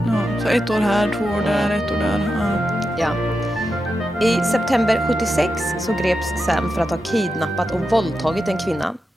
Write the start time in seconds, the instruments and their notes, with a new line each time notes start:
0.10 double bass section A#1, cello section A#2, timpani A#2, viola section D4, violin section F4 F5, oboe D5
0.24 viola section A#3, violin section D4 D5, oboe D#5
0.39 viola section D4, violin section F4 F5, oboe G5
0.53 viola section A#3, violin section D4 D5
0.57 oboe F5
0.68 double bass section A#1, cello section A#2, viola section D4, violin section F4 F5, oboe A5
0.82 viola section A#3, violin section D4 D5, oboe G5
0.97 viola section D4, violin section F4 F5, oboe D#5
1.11 viola section A#3, violin section D4 D5, oboe F5
1.26 cello section D#2, double bass section D#2, viola section G3, violin section G4 D#5, oboe D#5
1.41 viola section A#3, violin section D#4 A#4
1.55 viola section G3, violin section G4 D#5
1.70 viola section A#3, violin section D#4 A#4
1.85 cello section D#2, double bass section D#2, viola section G3, violin section G4 D#5
1.98 viola section A#3, violin section D#4 A#4
2.12 viola section G3, violin section G4 D#5
2.27 viola section A#3, violin section D#4 A#4, oboe G5
2.40 double bass section F1, timpani F2, cello section F2, viola section A3, violin section F4 C5, oboe F5
2.56 viola section F3, violin section C4 A4
2.71 viola section A3, violin section F4 C5
2.86 viola section F3, violin section C4 A4
2.99 double bass section A#1, cello section A#2, viola section D3, violin section F4 D5, oboe D5
3.14 viola section F3, violin section D4 A#4
3.29 viola section D3, violin section F4 D5
3.43 viola section F3, violin section D4 A#4
3.55 double bass section F1, cello section F2, viola section A3, violin section F4 C5, oboe A5
3.72 viola section F3, violin section C4 A4, oboe F5
3.85 viola section A3, violin section F4 C5, oboe G5
4.00 viola section F3, violin section C4 A4, oboe D#5
4.15 double bass section F1, cello section F2, viola section A3, violin section F4 C5, oboe F5
4.31 viola section F3, violin section C4 A4
4.45 viola section A3, violin section F4 C5
4.60 viola section F3, violin section C4 A4
4.72 double bass section D#2, cello section D#2, viola section F3, violin section F4 A4, oboe F5
5.59 oboe A5
5.89 double bass section D2, cello section D2, violin section A#4, oboe A#5
6.40 oboe D#6
6.48 oboe D6
7.07 double bass section G1, cello section G2, viola section G3, violin section F4 B4, oboe G5
7.67 double bass section C2, cello section C3, violin section D#4 C5, oboe F5
7.82 oboe D#5
8.14 oboe D#5
8.28 double bass section F1, cello section F2, viola section F3, violin section D4 A#4, oboe F5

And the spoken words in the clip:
Ja, så ett år här, två år där, ett år där. Ja. Ja. I september 76 så greps Sam för att ha kidnappat och våldtagit en kvinna,